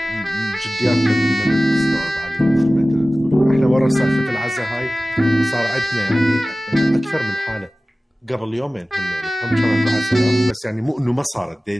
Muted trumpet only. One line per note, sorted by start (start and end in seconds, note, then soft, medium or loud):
0.00 0.23 E4 medium
0.24 0.55 G4 medium
0.54 1.08 A4 loud
1.06 1.50 F#4 loud
1.49 2.71 G4 medium
3.95 4.29 G4 medium
4.27 4.59 F#4 medium
4.57 5.22 E4 medium
5.20 6.14 G4 loud
6.13 6.45 B4 medium
6.44 6.74 A4 medium
6.75 6.88 G4 medium
7.06 7.62 G4 medium
8.92 9.19 G4 medium
9.22 9.55 F#4 medium
9.54 9.83 E4 medium
9.85 10.12 G4 loud
10.15 10.51 A4 loud